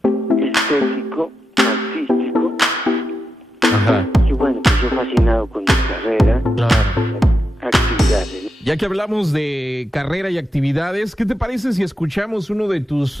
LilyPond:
<<
  \new Staff \with { instrumentName = "Synth pluck" } { \time 4/4 \key a \minor \tempo 4 = 117 <a c' g'>8 <a c' e'>4 <a c' g'>4 r8 <a c' g'>4 | <b e' g'>8 <b e' a'>4 <b e' g'>4 r8 <b e' a'>8 <c' g' a'>8~ | <c' g' a'>8 <c' g' a'>4 <c' g' a'>4 r8 <c' g' a'>4 | <a, c' f' a'>8 <a, c' f' a'>4 <a, c' f' a'>4 r8 <a, c' f' g'>8 <c' g' a'>8 |
r1 | }
  \new DrumStaff \with { instrumentName = "Drums" } \drummode { \time 4/4 r4 hc4 r4 hc4 | r4 hc4 r4 hc4 | bd4 <hc bd>4 bd4 <hc bd>4 | bd4 <hc bd>4 bd4 <hc bd>8 <cymc bd>8 |
r4 r4 r4 r4 | }
>>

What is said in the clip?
estético, artístico. Ajá. Y bueno, pues yo fascinado con mi carrera. Claro. Actividades. Ya que hablamos de carrera y actividades, ¿qué te parece si escuchamos uno de tus